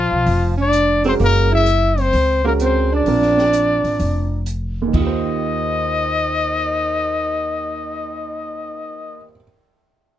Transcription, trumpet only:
Already playing: F4
0.61 D5
1.08 C5
1.24 A#4
1.55 E5
2.01 C5
2.48 A#4
2.63 C5
2.95 D5
4.95 D#5

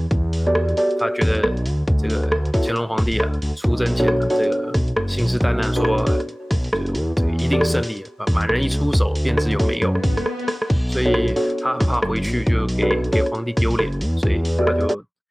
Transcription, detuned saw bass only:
0.11 E2
1.21 E2
1.43 B1
1.65 D2
1.88 D2
2.98 D1
3.11 D2
3.42 D2
3.64 B1
4.74 B1
4.96 F#1
5.18 B1
5.40 B1
6.51 B1
6.73 F#1
6.95 E2
7.17 E2
8.27 E2
8.49 B1
8.71 D2
8.93 D2
9.82 F#2
10.04 A1
10.17 D1
10.70 B1
11.80 B1
12.02 F#1
12.24 B1
12.46 B1
13.57 B1
13.79 F#1
14.01 E2
14.23 E2

